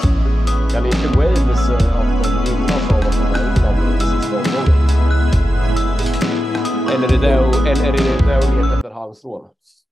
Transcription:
0.03 A1 A2 G#3 B3 C#4, kick, closed hi-hat
0.25 G#4
0.47 B4 D#6, closed hi-hat
0.70 closed hi-hat
0.91 snare, closed hi-hat
1.13 A1 B4, kick
1.35 C#4, closed hi-hat
1.58 E6
1.80 E1 C#3 E4, kick, closed hi-hat
2.24 E6, closed hi-hat
2.45 C#6, closed hi-hat
2.68 E4, snare, closed hi-hat
2.90 E1 G#4, kick
3.02 cross-stick
3.12 closed hi-hat
3.34 F#6, cross-stick
3.55 F#1 A2 B3, kick, closed hi-hat
3.78 E4
4.00 G#4 E6, closed hi-hat
4.22 closed hi-hat
4.44 snare, closed hi-hat
4.66 C#2 G#4, kick
4.88 B3, closed hi-hat
5.11 F#6
5.33 F#1, kick, closed hi-hat
5.76 E6, closed hi-hat
5.99 G#4, closed hi-hat, open hi-hat
6.06 closed hi-hat
6.14 closed hi-hat
6.20 B3, snare, closed hi-hat
6.43 E4
6.55 cross-stick
6.65 D#6, closed hi-hat
6.86 C#6, cross-stick
7.09 A1 G#3 C#4, kick, closed hi-hat
7.31 G#4
7.53 B4 D#6, closed hi-hat
7.75 closed hi-hat
7.97 snare, closed hi-hat
8.19 A1 B4, kick
8.41 C#4, closed hi-hat
8.63 E6

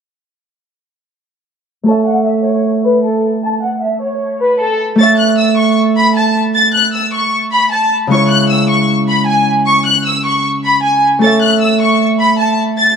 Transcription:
1.83 A3 A4
1.87 C#5 E5 A5
2.07 F#5
2.26 E5
2.46 C#5
2.85 B4
3.04 A4
3.43 A5
3.63 F#5
3.82 E5
4.02 C#5
4.41 B4
4.60 A4
4.95 A3 A4 A6
5.00 C#5 E5
5.19 F#6
5.38 E6
5.58 C#6
5.96 B5
6.16 A5
6.55 A6
6.74 F#6
6.94 E6
7.14 C#6
7.52 B5
7.72 A5
8.07 C#3 G#3 C#6
8.12 E4 C#5
8.30 F#6
8.50 E6
8.69 C#6
9.08 B5
9.27 G#5
9.66 C#6
9.86 F#6
10.06 E6
10.25 C#6
10.64 B5
10.83 G#5
11.19 A3 A4 A6
11.24 C#5 E5
11.42 F#6
11.62 E6
11.81 C#6
12.20 B5
12.39 A5
12.78 A6

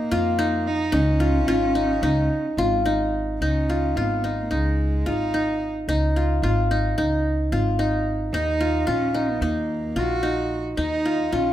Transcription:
Already playing: A#3 D#4 F4
0.11 F2 F4
0.39 D#4
0.67 D#4
0.92 C#2 C#4 D#4
1.20 F4
1.47 G#1 F4
1.75 D#4
2.02 C#2 D#4
2.57 G#1 F4
2.85 D#4
3.41 C#2 C#4 D#4
3.70 F4
3.96 G#1 B3 F4
4.24 D#4
4.39 A#3
4.51 C#2 G#3 D#4
5.06 G#1 D#4 F4
5.34 D#4
5.88 C#2 D#4
6.16 F4
6.42 G#1 F4
6.71 D#4
6.98 C#2 D#4
7.52 G#1 F4
7.79 D#4
8.33 D#2 D#4
8.61 F4
8.87 A#1 C#4 F4
9.14 D#4
9.29 B3
9.41 D#2 A#3 D#4
9.96 A#1 F4 F#4
10.23 D#4
10.77 D#2 D#4
11.05 F4
11.32 A#1 C#4 F4

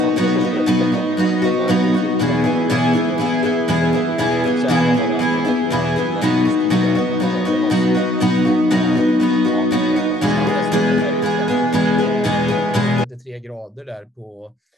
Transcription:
Already playing: B3 D#4 F#4
0.16 B2 F#3 B3 D#4 F#4
0.41 B3 D#4 F#4
0.66 B2 F#3 B3 D#4 F#4
0.92 B3 D#4 F#4
1.17 F#3 B3 D#4 F#4
1.42 B3 D#4 F#4
1.68 B2 F#3 B3 D#4 F#4
1.94 B3 D#4 F#4
2.19 E2 B2 E3 B3 E4 G#4
2.44 E3 B3 E4 G#4
2.70 E2 B2 E3 B3 E4 G#4
2.93 E3 B3 E4 G#4
3.18 E3 B3 E4 G#4
3.43 E3 B3 E4 G#4
3.68 E2 B2 E3 B3 E4 G#4
3.93 E3 B3 E4 G#4
4.18 E2 B2 E3 B3 E4 G#4
4.44 E3 B3 E4 G#4
4.68 E2 B2 E3 B3 E4 G#4
4.94 E3 B3 E4 G#4
5.19 E3 B3 E4 G#4
5.45 E3 B3 E4 G#4
5.70 E2 B2 E3 B3 E4 G#4
5.96 E3 B3 E4 G#4
6.21 B2 F#3 B3 D#4 F#4
6.45 B3 D#4 F#4
6.70 B2 F#3 B3 D#4 F#4
6.95 B3 D#4 F#4
7.20 F#3 B3 D#4 F#4
7.45 B3 D#4 F#4
7.70 B2 F#3 B3 D#4 F#4
7.95 B3 D#4 F#4
8.20 B2 F#3 B3 D#4 F#4
8.45 B3 D#4 F#4
8.71 B2 F#3 B3 D#4 F#4
8.95 B3 D#4 F#4
9.20 F#3 B3 D#4 F#4
9.45 B3 D#4 F#4
9.71 B2 F#3 B3 D#4 F#4
9.96 B3 D#4 F#4
10.21 E2 B2 E3 G#3 B3 G#4
10.47 E3 G#3 B3 G#4
10.72 E2 B2 E3 G#3 B3 G#4
10.98 E3 G#3 B3 G#4
11.22 E3 G#3 B3 G#4
11.48 E3 G#3 B3 G#4
11.72 E2 B2 E3 G#3 B3 G#4
11.98 E3 G#3 B3 G#4
12.24 E2 B2 E3 G#3 B3 G#4
12.48 E3 G#3 B3 G#4
12.74 E2 B2 E3 G#3 B3 G#4
12.98 E3 G#3 B3 G#4

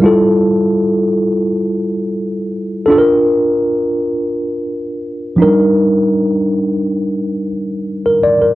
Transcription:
0.00 G3 E4 F4
0.06 A4
2.86 D4 F4 A4
2.92 A4
2.98 A#4
5.36 F3 D4 D#4
5.42 G3 A#4
8.06 A#4
8.23 D5
8.42 A#4

